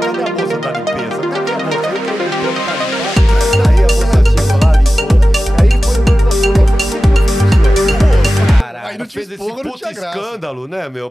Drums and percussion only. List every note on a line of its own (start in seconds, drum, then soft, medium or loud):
3.16 kick loud
3.16 closed hi-hat medium
3.16 claves soft
3.29 closed hi-hat soft
3.41 open hi-hat loud
3.53 closed hi-hat soft
3.53 claves soft
3.65 kick loud
3.65 closed hi-hat medium
3.77 closed hi-hat soft
3.89 open hi-hat loud
3.89 claves soft
4.01 closed hi-hat soft
4.13 kick loud
4.13 closed hi-hat medium
4.25 closed hi-hat soft
4.25 claves soft
4.37 open hi-hat loud
4.37 low conga medium
4.50 closed hi-hat soft
4.62 kick loud
4.62 closed hi-hat medium
4.62 claves soft
4.74 closed hi-hat soft
4.86 open hi-hat loud
4.98 closed hi-hat soft
4.98 claves soft
5.10 kick loud
5.10 closed hi-hat medium
5.22 closed hi-hat soft
5.34 open hi-hat loud
5.34 claves soft
5.47 closed hi-hat soft
5.58 kick loud
5.58 closed hi-hat medium
5.71 closed hi-hat soft
5.71 claves soft
5.83 open hi-hat loud
5.95 closed hi-hat soft
6.07 kick loud
6.07 closed hi-hat medium
6.07 claves soft
6.19 closed hi-hat soft
6.31 open hi-hat loud
6.43 closed hi-hat soft
6.43 claves medium
6.55 kick loud
6.55 closed hi-hat medium
6.68 closed hi-hat soft
6.79 open hi-hat loud
6.79 claves medium
6.92 closed hi-hat soft
7.04 kick loud
7.04 closed hi-hat medium
7.16 closed hi-hat soft
7.16 claves medium
7.28 open hi-hat loud
7.40 closed hi-hat soft
7.52 kick loud
7.52 closed hi-hat medium
7.52 claves medium
7.64 closed hi-hat soft
7.76 open hi-hat loud
7.88 closed hi-hat soft
7.88 claves soft
8.00 kick loud
8.00 closed hi-hat medium
8.13 closed hi-hat soft
8.25 open hi-hat loud
8.25 low conga medium
8.25 claves medium
8.37 closed hi-hat soft
8.49 kick loud
8.49 closed hi-hat medium